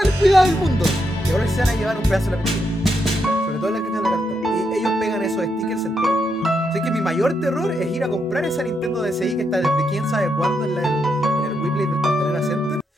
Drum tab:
CC |x---------------|----------------|----------------|----------------|
HH |--x-x-x-x-x-----|----------------|----------------|----------------|
SD |----o-------o-oo|----------------|----------------|----------------|
BD |o-------o-o-----|----------------|----------------|----------------|